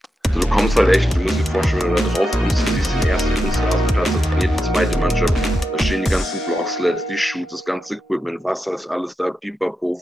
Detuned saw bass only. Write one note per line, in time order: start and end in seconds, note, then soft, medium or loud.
0.25 0.75 D#1 loud
0.77 1.27 A#1 loud
1.29 1.79 D#2 medium
3.02 3.53 D#1 loud
3.54 4.05 A#1 medium
4.06 4.57 D#2 loud
5.28 5.61 F1 loud
5.80 5.89 D#1 medium
6.06 6.22 D#1 loud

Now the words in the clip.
So, du kommst halt echt, du musst dir vorstellen, wenn du da drauf kommst, du siehst den ersten Kunstrasenplatz, da trainiert die zweite Mannschaft, da stehen die ganzen Blocksleds, die Shoots, das ganze Equipment, Wasser ist alles da, Pipapo,